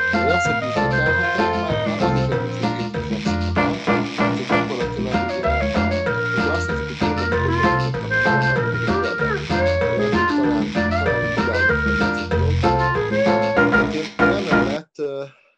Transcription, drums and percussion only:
0.12 high conga loud
0.12 short guiro medium
0.28 short guiro medium
0.45 cowbell medium
0.45 high conga soft
0.45 low conga medium
0.45 long guiro medium
0.75 high conga medium
0.75 short guiro medium
0.90 short guiro medium
1.06 cowbell loud
1.06 high conga soft
1.06 low conga medium
1.06 long guiro medium
1.37 high conga loud
1.37 short guiro medium
1.53 high conga medium
1.53 short guiro medium
1.68 cowbell medium
1.68 high conga soft
1.68 low conga medium
1.68 long guiro medium
1.86 high conga medium
2.00 high conga medium
2.00 low conga medium
2.00 short guiro medium
2.15 short guiro medium
2.31 cowbell loud
2.31 high conga soft
2.31 low conga medium
2.31 long guiro medium
2.62 high conga loud
2.62 short guiro medium
2.78 high conga medium
2.78 short guiro medium
2.94 cowbell medium
2.94 high conga soft
2.94 low conga medium
2.94 long guiro medium
3.10 high conga medium
3.25 high conga medium
3.25 short guiro medium
3.40 short guiro medium
3.55 high conga medium
3.55 high timbale loud
3.55 long guiro medium
3.87 high conga loud
3.87 high timbale loud
3.87 long guiro loud
4.18 high conga medium
4.18 high timbale medium
4.18 long guiro loud
4.49 high conga medium
4.49 high timbale medium
4.49 long guiro medium
4.80 cowbell loud
4.80 high conga soft
4.80 long guiro medium
4.98 high conga medium
5.11 cowbell medium
5.11 high conga loud
5.11 short guiro medium
5.28 short guiro medium
5.43 cowbell medium
5.43 high conga soft
5.43 long guiro medium
5.62 high conga medium
5.74 cowbell medium
5.74 high conga medium
5.74 low timbale medium
5.74 short guiro medium
5.91 short guiro medium
6.06 cowbell loud
6.06 high conga soft
6.06 long guiro medium
6.37 cowbell medium
6.37 high conga loud
6.37 short guiro medium
6.54 short guiro medium
6.69 cowbell medium
6.69 high conga soft
6.69 long guiro medium
7.00 cowbell medium
7.00 high conga medium
7.00 low conga medium
7.00 short guiro medium
7.17 short guiro medium
7.32 cowbell loud
7.32 long guiro medium
7.63 cowbell medium
7.63 high conga loud
7.63 short guiro medium
7.79 short guiro medium
7.94 cowbell medium
7.94 high conga soft
7.94 long guiro medium
8.25 cowbell medium
8.25 high conga medium
8.25 low timbale medium
8.25 short guiro medium
8.41 short guiro medium
8.56 cowbell loud
8.56 high conga soft
8.56 long guiro medium
8.72 low conga medium
8.87 cowbell medium
8.87 high conga loud
8.87 short guiro medium
9.03 short guiro medium
9.18 cowbell medium
9.18 high conga soft
9.18 long guiro medium
9.50 cowbell medium
9.50 high conga medium
9.50 low conga medium
9.50 short guiro medium
9.66 short guiro medium
9.81 cowbell loud
9.81 high conga soft
9.81 long guiro medium
9.97 high conga medium
10.13 cowbell medium
10.13 high conga loud
10.13 short guiro medium
10.28 short guiro medium
10.43 cowbell medium
10.43 high conga soft
10.43 long guiro medium
10.60 high conga medium
10.75 cowbell medium
10.75 high conga medium
10.75 short guiro medium
10.91 short guiro medium
11.06 cowbell loud
11.06 long guiro medium
11.22 low conga medium
11.38 cowbell medium
11.38 high conga loud
11.38 short guiro medium
11.54 short guiro medium
11.69 cowbell medium
11.69 high conga soft
11.69 long guiro medium
11.86 high conga medium
12.00 cowbell medium
12.00 high conga medium
12.00 low conga medium
12.00 short guiro medium
12.16 short guiro medium
12.31 cowbell loud
12.31 high conga soft
12.31 long guiro medium
12.63 cowbell medium
12.63 high conga loud
12.63 short guiro medium
12.78 short guiro medium
12.94 cowbell medium
12.94 high conga soft
12.94 long guiro medium
13.10 high conga medium
13.26 cowbell medium
13.26 high conga medium
13.26 low timbale medium
13.26 short guiro medium
13.41 short guiro medium
13.57 high conga medium
13.57 high timbale loud
13.57 long guiro loud
13.72 high conga loud
13.72 high timbale medium
13.72 long guiro loud
14.19 high conga medium
14.19 high timbale loud
14.19 long guiro loud
14.51 high conga loud
14.51 high timbale loud
14.51 long guiro loud

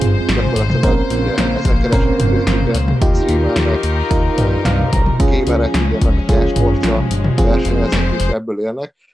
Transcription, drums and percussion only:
0.01 closed hi-hat medium
0.01 mid tom medium
0.29 snare loud
0.29 closed hi-hat medium
0.42 mid tom medium
0.56 closed hi-hat medium
0.70 mid tom medium
0.83 kick loud
0.83 closed hi-hat medium
1.10 closed hi-hat medium
1.38 snare loud
1.38 closed hi-hat medium
1.65 kick medium
1.65 closed hi-hat medium
1.92 kick medium
1.92 closed hi-hat medium
2.20 closed hi-hat medium
2.20 mid tom medium
2.47 snare loud
2.47 closed hi-hat medium
2.61 mid tom medium
2.75 closed hi-hat medium
2.88 mid tom medium
3.02 kick loud
3.02 closed hi-hat medium
3.29 closed hi-hat medium
3.56 snare loud
3.56 closed hi-hat medium
3.83 closed hi-hat medium
4.11 kick loud
4.11 closed hi-hat medium
4.38 closed hi-hat medium
4.38 mid tom medium
4.65 snare loud
4.65 closed hi-hat medium
4.65 mid tom medium
4.79 mid tom medium
4.93 kick medium
4.93 closed hi-hat medium
5.06 mid tom medium
5.20 kick loud
5.20 closed hi-hat medium
5.47 closed hi-hat medium
5.74 snare loud
5.74 closed hi-hat medium
6.01 kick medium
6.01 closed hi-hat medium
6.29 kick loud
6.29 closed hi-hat medium
6.56 closed hi-hat medium
6.56 mid tom loud
6.83 snare loud
6.83 closed hi-hat medium
6.97 mid tom medium
7.11 closed hi-hat medium
7.24 mid tom medium
7.38 kick loud
7.38 closed hi-hat medium
7.65 closed hi-hat medium
7.92 snare loud
7.92 closed hi-hat medium
8.20 closed hi-hat medium

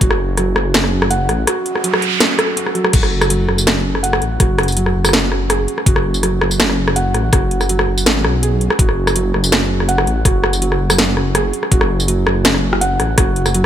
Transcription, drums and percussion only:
0.01 kick loud
0.01 closed hi-hat medium
0.11 cross-stick medium
0.37 cross-stick medium
0.37 closed hi-hat medium
0.56 cross-stick medium
0.74 snare loud
0.74 closed hi-hat medium
0.84 cross-stick medium
1.02 cross-stick medium
1.11 closed hi-hat medium
1.29 cross-stick medium
1.29 closed hi-hat soft
1.47 cross-stick medium
1.47 closed hi-hat medium
1.66 closed hi-hat soft
1.75 cross-stick medium
1.84 closed hi-hat medium
1.94 cross-stick medium
2.02 closed hi-hat soft
2.20 cross-stick medium
2.20 snare loud
2.20 closed hi-hat medium
2.39 cross-stick medium
2.39 closed hi-hat soft
2.57 closed hi-hat medium
2.66 cross-stick medium
2.75 closed hi-hat soft
2.84 cross-stick medium
2.93 kick loud
2.93 closed hi-hat medium
2.93 crash medium
3.03 cross-stick medium
3.21 cross-stick medium
3.21 tambourine soft
3.30 closed hi-hat medium
3.49 cross-stick soft
3.58 tambourine medium
3.67 cross-stick medium
3.67 snare loud
3.67 closed hi-hat medium
3.95 cross-stick soft
4.04 closed hi-hat medium
4.13 cross-stick medium
4.22 closed hi-hat soft
4.40 kick loud
4.40 cross-stick medium
4.40 closed hi-hat medium
4.58 cross-stick medium
4.58 closed hi-hat soft
4.63 closed hi-hat soft
4.68 closed hi-hat soft
4.68 tambourine soft
4.72 closed hi-hat soft
4.77 closed hi-hat medium
4.86 cross-stick medium
5.05 cross-stick medium
5.05 tambourine medium
5.09 cross-stick medium
5.13 cross-stick soft
5.13 snare loud
5.13 closed hi-hat medium
5.18 cross-stick soft
5.32 cross-stick medium
5.50 cross-stick medium
5.50 closed hi-hat medium
5.68 closed hi-hat soft
5.78 cross-stick soft
5.86 kick loud
5.86 closed hi-hat medium
5.96 cross-stick medium
6.14 tambourine soft
6.23 cross-stick soft
6.23 closed hi-hat medium
6.41 cross-stick medium
6.51 tambourine medium
6.60 snare loud
6.60 closed hi-hat medium
6.70 cross-stick soft
6.88 cross-stick medium
6.96 closed hi-hat medium
7.14 cross-stick soft
7.14 closed hi-hat soft
7.33 kick loud
7.33 cross-stick medium
7.33 closed hi-hat medium
7.51 closed hi-hat soft
7.61 cross-stick soft
7.61 tambourine soft
7.69 closed hi-hat medium
7.79 cross-stick medium
7.98 tambourine medium
8.06 cross-stick soft
8.06 snare loud
8.06 closed hi-hat medium
8.24 cross-stick medium
8.43 closed hi-hat medium
8.61 closed hi-hat soft
8.70 cross-stick medium
8.79 kick loud
8.79 closed hi-hat medium
8.89 cross-stick soft
9.07 cross-stick medium
9.07 tambourine soft
9.16 closed hi-hat medium
9.34 cross-stick soft
9.44 tambourine medium
9.52 cross-stick medium
9.52 snare loud
9.52 closed hi-hat medium
9.80 cross-stick soft
9.89 closed hi-hat medium
9.98 cross-stick medium
10.07 closed hi-hat soft
10.25 kick loud
10.25 cross-stick soft
10.25 closed hi-hat medium
10.44 cross-stick medium
10.53 closed hi-hat soft
10.53 tambourine soft
10.62 closed hi-hat medium
10.72 cross-stick soft
10.90 cross-stick medium
10.90 tambourine medium
10.98 snare loud
10.98 closed hi-hat medium
11.17 cross-stick medium
11.35 cross-stick medium
11.35 closed hi-hat medium
11.53 closed hi-hat soft
11.63 cross-stick soft
11.72 kick loud
11.72 closed hi-hat medium
11.81 cross-stick medium
12.00 tambourine soft
12.08 closed hi-hat medium
12.27 cross-stick medium
12.45 snare loud
12.45 closed hi-hat medium
12.54 cross-stick medium
12.73 cross-stick medium
12.81 closed hi-hat medium
13.00 cross-stick medium
13.00 closed hi-hat soft
13.18 kick loud
13.18 cross-stick medium
13.18 closed hi-hat medium
13.36 closed hi-hat soft
13.46 cross-stick medium
13.46 tambourine soft
13.54 closed hi-hat medium

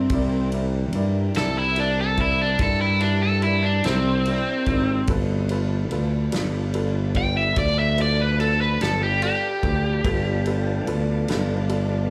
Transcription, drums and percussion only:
0.10 kick loud
0.10 ride medium
0.52 ride medium
0.93 ride medium
1.35 snare loud
1.35 ride medium
1.76 ride medium
2.17 kick medium
2.17 ride medium
2.59 kick loud
2.59 ride medium
3.00 ride medium
3.42 ride soft
3.84 snare loud
3.84 ride medium
4.25 ride medium
4.66 kick medium
4.66 ride soft
5.07 kick loud
5.07 ride medium
5.49 ride medium
5.91 ride medium
6.32 snare loud
6.32 ride medium
6.74 ride medium
7.15 kick medium
7.15 ride medium
7.56 kick loud
7.56 ride medium
7.98 ride medium
8.40 ride medium
8.81 snare loud
8.81 ride medium
9.22 ride medium
9.63 kick medium
9.63 ride medium
10.04 kick loud
10.04 ride medium
10.46 ride medium
10.87 ride medium
11.28 snare loud
11.28 ride medium
11.69 ride medium

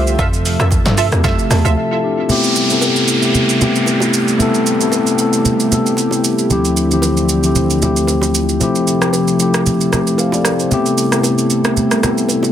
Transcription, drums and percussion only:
0.07 shaker medium
0.19 kick loud
0.19 low conga medium
0.19 shaker medium
0.33 shaker medium
0.46 open hi-hat medium
0.46 shaker medium
0.60 cross-stick loud
0.60 low bongo medium
0.60 shaker medium
0.71 kick loud
0.71 high bongo medium
0.71 shaker medium
0.86 snare medium
0.86 shaker medium
0.98 open hi-hat medium
0.98 shaker loud
1.12 cross-stick loud
1.12 shaker medium
1.24 kick loud
1.24 snare medium
1.24 low conga medium
1.24 shaker medium
1.39 shaker medium
1.51 cross-stick medium
1.51 open hi-hat medium
1.51 low bongo medium
1.51 low conga medium
1.51 shaker medium
1.65 shaker medium
2.29 low conga medium
2.29 shaker medium
2.44 shaker soft
2.56 shaker medium
2.70 shaker medium
2.81 high bongo medium
2.81 shaker medium
2.96 shaker soft
3.08 shaker medium
3.22 shaker medium
3.35 low conga medium
3.35 shaker medium
3.49 shaker medium
3.61 low bongo medium
3.61 low conga medium
3.61 shaker medium
3.76 shaker medium
3.86 high bongo medium
3.86 shaker medium
4.00 low bongo medium
4.00 shaker soft
4.14 shaker loud
4.28 shaker soft
4.40 low conga medium
4.40 shaker medium
4.54 shaker soft
4.66 shaker medium
4.81 shaker medium
4.92 high bongo medium
4.92 shaker medium
5.07 shaker medium
5.19 shaker medium
5.33 shaker soft
5.45 low conga medium
5.45 shaker medium
5.60 shaker medium
5.72 low bongo medium
5.72 low conga medium
5.72 shaker medium
5.86 shaker medium
5.97 high bongo medium
5.97 shaker medium
6.11 low bongo medium
6.11 shaker soft
6.24 shaker loud
6.39 shaker soft
6.50 low conga medium
6.50 shaker medium
6.65 shaker medium
6.77 shaker medium
6.91 shaker medium
7.02 high bongo medium
7.02 shaker medium
7.17 shaker soft
7.29 shaker medium
7.43 shaker medium
7.55 low conga medium
7.55 shaker medium
7.70 shaker medium
7.82 low bongo medium
7.82 low conga medium
7.82 shaker medium
7.97 shaker medium
8.07 high bongo medium
8.07 shaker medium
8.21 low bongo medium
8.21 shaker soft
8.35 shaker loud
8.49 shaker soft
8.61 low conga medium
8.61 shaker medium
8.75 shaker soft
8.87 shaker medium
9.02 cross-stick medium
9.02 shaker medium
9.13 high bongo medium
9.13 shaker medium
9.28 shaker soft
9.40 shaker medium
9.54 cross-stick loud
9.54 shaker medium
9.66 low conga medium
9.66 shaker medium
9.81 shaker medium
9.93 cross-stick medium
9.93 low bongo medium
9.93 low conga medium
9.93 shaker medium
10.07 high bongo soft
10.07 shaker medium
10.18 high bongo medium
10.18 shaker medium
10.32 low bongo medium
10.32 shaker soft
10.45 cross-stick medium
10.45 high bongo soft
10.45 shaker loud
10.60 shaker soft
10.71 low conga medium
10.71 shaker medium
10.86 shaker soft
10.98 shaker medium
11.12 cross-stick medium
11.12 shaker medium
11.23 high bongo medium
11.23 shaker medium
11.38 shaker soft
11.50 shaker medium
11.65 cross-stick loud
11.65 shaker medium
11.77 low conga medium
11.77 shaker medium
11.91 cross-stick medium
11.91 shaker medium
12.03 cross-stick medium
12.03 low bongo medium
12.03 low conga medium
12.03 shaker medium
12.18 shaker medium
12.29 high bongo medium
12.29 shaker medium
12.43 low bongo medium
12.43 shaker soft

